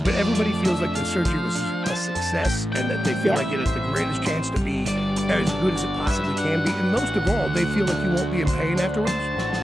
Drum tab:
CC |x---------------|----------------|----------------|----------------|
HH |--x-x-x-x-x-x-x-|x-x-x-x-x-x-x-x-|x-x-x-x-x-x-x-x-|x-x-x-x-x-x-x---|
SD |----o-------o---|----o-------o---|----o----o--o---|----o-------o-oo|
BD |o-------o-------|o-------o-----o-|--------o-------|o-------o-------|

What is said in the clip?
But everybody feels like the surgery was a success and that they feel Yeah. like it has the greatest chance to be as good as it possibly can be. And most of all, they feel like you won't be in pain afterwards.